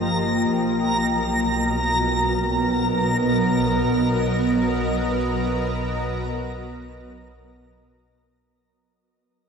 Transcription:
0.00 0.45 G1 medium
0.00 0.49 F3 medium
0.00 0.50 A#3 medium
0.00 0.50 G4 medium
0.00 0.50 D#5 medium
0.00 8.49 A#5 medium
0.49 8.41 B1 medium
0.49 8.46 F#3 medium
1.14 8.44 A#4 medium
1.31 8.45 B3 medium
2.51 8.46 D#5 medium

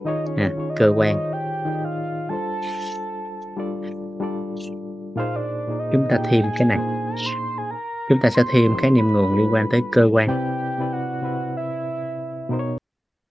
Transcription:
0.05 0.49 D#3 medium
0.05 0.50 D#4 medium
0.05 0.50 F4 medium
0.05 0.51 G#4 medium
0.05 0.51 C#5 loud
0.05 0.28 D#5 medium
0.26 0.71 C#5 medium
0.56 0.96 D#3 medium
0.56 0.96 D#4 soft
0.56 0.97 F4 soft
0.56 0.97 G#4 soft
0.56 0.98 C#5 medium
0.69 1.01 D#5 medium
1.00 1.58 D#3 medium
1.00 1.59 D#4 medium
1.00 1.59 F4 medium
1.00 1.60 G#4 medium
1.00 1.10 C5 medium
1.00 1.34 D#5 medium
1.10 1.63 C#5 medium
1.33 1.86 G5 loud
1.65 2.29 D#3 medium
1.65 2.29 D#4 medium
1.65 2.30 F4 medium
1.65 2.30 G#4 medium
1.65 1.75 D5 medium
1.75 2.34 D#5 medium
1.84 2.31 F5 loud
2.29 3.44 G3 medium
2.29 3.44 D4 medium
2.29 3.45 F4 medium
2.29 3.45 A4 medium
2.29 3.46 C5 medium
2.29 3.57 A5 loud
3.56 4.14 G3 medium
3.56 4.14 D4 medium
3.56 4.15 F4 medium
3.56 4.16 A4 medium
3.56 4.16 D5 medium
4.20 5.07 G3 medium
4.20 5.07 D4 medium
4.20 5.08 F4 medium
4.20 5.08 A4 medium
4.20 5.08 D5 medium
5.16 5.60 A#2 loud
5.16 5.61 A#3 medium
5.16 5.61 D#4 medium
5.16 5.61 G#4 loud
5.16 5.62 C5 loud
5.16 5.37 F5 medium
5.36 5.81 D5 medium
5.67 6.07 A#2 medium
5.67 6.07 A#3 medium
5.67 6.08 D#4 medium
5.67 6.08 G#4 medium
5.67 6.09 A#4 medium
5.79 6.12 D#5 medium
6.11 6.69 A#2 medium
6.11 6.69 A#3 medium
6.11 6.70 D#4 medium
6.11 6.70 G#4 medium
6.11 6.71 D#5 medium
6.11 6.43 G5 loud
6.44 7.09 G#5 loud
6.75 7.71 A#2 medium
6.75 7.71 A#3 medium
6.75 6.84 D4 medium
6.75 7.73 G#4 medium
6.75 7.73 C5 medium
6.83 7.75 D#4 medium
7.07 7.27 A#5 loud
7.26 7.59 C6 loud
7.58 7.72 G#5 medium
7.71 8.34 A#5 loud
8.35 8.95 C6 loud
8.66 8.99 F3 medium
8.66 8.99 C4 medium
8.66 9.00 D#4 medium
8.66 9.00 G4 medium
8.66 9.01 A#4 medium
8.98 9.90 B5 loud
9.30 10.17 G3 medium
9.30 10.18 D4 medium
9.30 10.18 F4 medium
9.30 10.18 A4 medium
9.30 10.19 B4 medium
10.27 10.71 C3 loud
10.27 10.72 C4 medium
10.27 10.72 E4 medium
10.27 10.72 B4 medium
10.27 10.73 D5 loud
10.27 10.94 G5 loud
10.78 11.18 C3 medium
10.78 11.18 C4 medium
10.78 11.19 E4 medium
10.78 11.19 B4 medium
10.78 11.19 D5 medium
10.93 11.55 F#5 loud
11.22 12.37 C3 medium
11.22 12.37 C4 medium
11.22 12.38 E4 medium
11.22 12.39 B4 medium
11.22 12.39 E5 medium
11.57 12.48 E5 medium
12.49 12.78 B2 loud
12.49 12.78 B3 medium
12.49 12.78 D#4 medium
12.49 12.78 A#4 medium
12.49 12.60 C5 medium
12.59 12.78 C#5 loud

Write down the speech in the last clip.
À, cơ quan. Chúng ta thêm cái này. Chúng ta sẽ thêm khái niệm nguồn liên quan tới cơ quan.